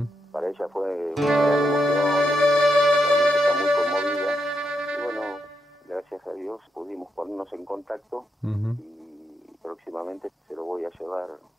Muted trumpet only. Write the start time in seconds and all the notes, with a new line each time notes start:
1.27 D4
1.38 D4
1.50 D4
1.63 D4
1.74 D4
1.84 D4
1.94 D4
2.05 D4
2.15 D4
2.26 D4
2.36 D4
2.46 D4
2.58 D4
2.70 D4
2.79 D4
2.90 D4
2.99 D4
3.11 D4
3.24 D4
3.34 D4
3.44 D4
3.54 D4
3.64 D4
3.74 D4
3.86 D4
3.94 D4
4.05 D4
4.15 D4
4.27 D4
4.36 D4
4.45 D4
4.55 D4
4.64 D4
4.77 D4
4.87 D4
4.97 D4
5.08 D4
5.20 D4